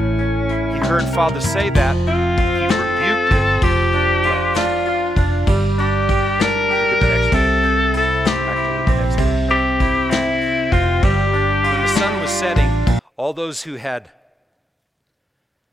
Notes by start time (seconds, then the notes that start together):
Already playing: A1 A2 C#4
0.18 C#4, closed hi-hat
0.49 E4, closed hi-hat
0.81 C2 C3, snare
0.99 snare
1.13 A#4
1.28 mid tom
1.44 E4, mid tom
1.60 floor tom
1.75 F1 F3, kick, crash
2.06 C4 F4, ride
2.37 F4, kick, ride
2.69 C4 A4, snare, ride
2.99 F4, ride
3.31 G1 C4, kick, ride
3.62 F1 F3 G4, kick, ride
3.92 D4, ride
4.23 F4, ride
4.55 D4 F4, snare, ride
4.85 F4, ride
5.16 F1 D4, kick, ride
5.47 G1 G3, kick, ride
5.78 D4 G4, ride
6.09 G4, kick, ride
6.39 D4 A#4, snare, ride
6.70 G4, ride
7.01 A#1 D4, kick, ride
7.32 C2 C3 A4, kick, ride
7.63 C4, ride
7.94 E4 A4, ride
8.25 C4 G4, snare, ride
8.56 E4, ride
8.87 A#1 C4, kick, ride
9.18 C2 C3, kick, ride
9.49 C4 G4, ride
9.80 E4, kick, ride
10.10 C4 E4, snare, ride
10.41 ride
10.72 F1 C4 F4, kick, ride
11.03 G1 G3 G4, kick, ride
11.33 D4, ride
11.64 F4, ride
11.95 D4, snare, ride
12.25 F4, ride
12.56 A1 D4, kick, ride
12.87 A#1 A#2, kick, ride